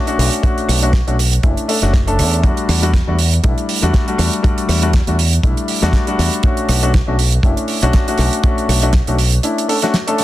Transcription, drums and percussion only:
0.07 closed hi-hat
0.19 cross-stick, open hi-hat
0.33 closed hi-hat
0.43 kick, closed hi-hat
0.58 closed hi-hat
0.69 cross-stick, open hi-hat
0.82 closed hi-hat
0.93 kick, snare, closed hi-hat
1.08 closed hi-hat
1.19 open hi-hat
1.33 closed hi-hat
1.43 kick, closed hi-hat
1.57 closed hi-hat
1.69 open hi-hat
1.82 snare, closed hi-hat
1.93 kick, snare, closed hi-hat
2.08 closed hi-hat
2.19 cross-stick, open hi-hat
2.34 closed hi-hat
2.44 kick, closed hi-hat
2.57 closed hi-hat
2.69 cross-stick, open hi-hat
2.83 closed hi-hat
2.94 kick, snare, closed hi-hat
3.19 open hi-hat
3.33 closed hi-hat
3.44 kick, closed hi-hat
3.58 closed hi-hat
3.69 open hi-hat
3.83 closed hi-hat
3.93 kick, snare, closed hi-hat
4.08 closed hi-hat
4.18 cross-stick, open hi-hat
4.33 closed hi-hat
4.44 kick, closed hi-hat
4.58 closed hi-hat
4.69 cross-stick, open hi-hat
4.83 closed hi-hat
4.93 kick, snare, closed hi-hat
5.07 closed hi-hat
5.19 open hi-hat
5.33 closed hi-hat
5.43 kick, closed hi-hat
5.57 closed hi-hat
5.68 open hi-hat
5.83 snare
5.93 kick, snare, closed hi-hat
6.07 closed hi-hat
6.19 cross-stick, open hi-hat
6.33 closed hi-hat
6.43 kick, closed hi-hat
6.57 closed hi-hat
6.69 cross-stick, open hi-hat
6.83 closed hi-hat
6.94 kick, snare, closed hi-hat
7.19 open hi-hat
7.32 closed hi-hat
7.43 kick, closed hi-hat
7.57 closed hi-hat
7.68 open hi-hat
7.83 closed hi-hat
7.93 kick, snare, closed hi-hat
8.08 closed hi-hat
8.18 cross-stick, open hi-hat
8.33 closed hi-hat
8.43 kick, closed hi-hat
8.58 closed hi-hat
8.69 cross-stick, open hi-hat
8.82 closed hi-hat
8.93 kick, snare, closed hi-hat
9.07 closed hi-hat
9.18 open hi-hat
9.32 closed hi-hat
9.43 closed hi-hat
9.58 closed hi-hat
9.69 open hi-hat
9.82 snare, closed hi-hat
9.94 snare, closed hi-hat
10.08 closed hi-hat
10.18 cross-stick, open hi-hat

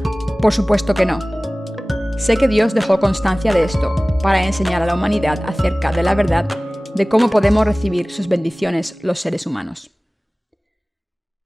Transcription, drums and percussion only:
0.05 kick, closed hi-hat
0.13 closed hi-hat
0.20 closed hi-hat
0.28 kick, closed hi-hat
0.39 kick
0.51 closed hi-hat
0.74 closed hi-hat
0.97 clap, closed hi-hat
1.21 closed hi-hat
1.43 closed hi-hat
1.67 closed hi-hat
1.78 cross-stick
1.89 kick, closed hi-hat
2.13 closed hi-hat
2.36 closed hi-hat
2.59 closed hi-hat
2.82 clap, closed hi-hat
3.05 kick, closed hi-hat
3.28 closed hi-hat
3.51 clap, open hi-hat
3.63 cross-stick
3.74 kick, closed hi-hat
3.97 kick, closed hi-hat
4.09 kick
4.20 closed hi-hat
4.43 closed hi-hat
4.66 clap, closed hi-hat
4.90 closed hi-hat
5.13 closed hi-hat
5.36 closed hi-hat
5.47 cross-stick
5.59 kick, closed hi-hat
5.82 closed hi-hat
5.93 clap
6.05 closed hi-hat
6.28 kick, closed hi-hat
6.51 clap, closed hi-hat
6.74 closed hi-hat
6.86 closed hi-hat
6.97 closed hi-hat
7.20 clap, closed hi-hat, open hi-hat
7.28 cross-stick, closed hi-hat
7.36 closed hi-hat
7.43 kick, closed hi-hat, crash
7.51 closed hi-hat
7.59 closed hi-hat

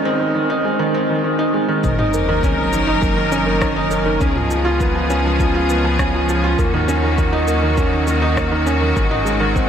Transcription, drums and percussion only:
1.84 kick, shaker
1.99 mid tom
2.14 shaker
2.43 kick, shaker
2.73 shaker
3.03 kick, shaker
3.32 shaker
3.62 kick, cross-stick, shaker
3.91 shaker
4.21 kick, shaker
4.36 mid tom
4.51 shaker
4.80 kick, shaker
5.10 shaker
5.40 kick, shaker
5.70 shaker
5.99 kick, cross-stick, shaker
6.29 shaker
6.59 kick, shaker
6.74 mid tom
6.89 shaker
7.18 kick, shaker
7.48 shaker
7.77 kick, shaker
8.07 shaker
8.37 kick, cross-stick, shaker
8.67 shaker
8.97 kick, shaker
9.11 mid tom
9.27 shaker
9.56 kick, shaker

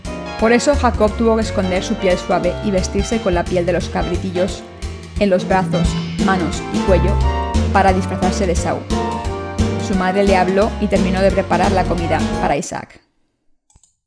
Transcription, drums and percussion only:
0.05 kick, hi-hat pedal, ride
0.39 kick, ride
0.73 kick, hi-hat pedal, ride
0.94 kick, ride
1.07 kick, ride
1.42 kick, hi-hat pedal, ride
1.63 ride
1.76 kick, ride
2.10 kick, hi-hat pedal, ride
2.31 ride
2.43 kick, ride
2.78 kick, hi-hat pedal, ride
2.99 kick, ride
3.12 kick, snare, ride
3.33 kick
3.46 kick, hi-hat pedal, ride
3.67 ride
3.80 kick, snare, ride
4.01 kick
4.14 kick, hi-hat pedal, ride
4.35 snare, ride
4.48 kick, ride
4.82 kick, hi-hat pedal, ride
5.03 ride
5.16 kick, ride
5.37 snare
5.50 hi-hat pedal, high tom
5.62 high tom
5.73 high tom
5.85 kick, crash
6.18 kick, snare, hi-hat pedal, ride
6.39 ride
6.53 kick, ride
6.74 snare, ride
6.87 hi-hat pedal
7.08 ride
7.20 kick, ride
7.54 kick, snare, hi-hat pedal, ride
7.75 ride
7.88 kick, ride
8.22 kick, snare, hi-hat pedal, ride
8.43 ride
8.56 kick, ride
8.90 kick, snare, hi-hat pedal, ride
9.11 ride
9.24 kick, ride
9.58 kick, snare, hi-hat pedal, ride
9.79 ride
9.93 kick, ride
10.27 kick, snare, hi-hat pedal, ride
10.48 ride
10.61 kick, ride
10.95 kick, snare, hi-hat pedal, ride
11.17 ride
11.30 kick, ride
11.51 snare
11.63 kick, snare, hi-hat pedal, ride
11.85 ride
11.97 kick, ride
12.19 snare, ride
12.32 hi-hat pedal

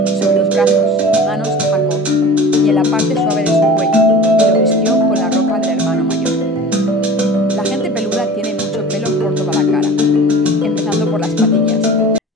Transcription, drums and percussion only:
0.06 maracas
0.22 maracas
0.51 maracas
0.67 maracas
0.99 maracas
1.14 maracas
1.44 maracas
1.60 maracas
1.91 maracas
2.05 maracas
2.37 maracas
2.53 maracas
2.84 maracas
2.99 maracas
3.30 maracas
3.46 maracas
3.78 maracas
3.94 maracas
4.23 maracas
4.39 maracas
4.71 maracas
4.86 maracas
5.16 maracas
5.32 maracas
5.63 maracas
5.79 maracas
6.10 maracas
6.26 maracas
6.72 maracas
7.04 maracas
7.19 maracas
7.50 maracas
7.65 maracas
7.97 maracas
8.12 maracas
8.44 maracas
8.59 maracas
8.90 maracas
9.05 maracas
9.37 maracas
9.53 maracas
9.83 maracas
9.99 maracas
10.30 maracas
10.46 maracas
10.77 maracas
10.92 maracas
11.23 maracas
11.37 maracas
11.68 maracas
11.83 maracas

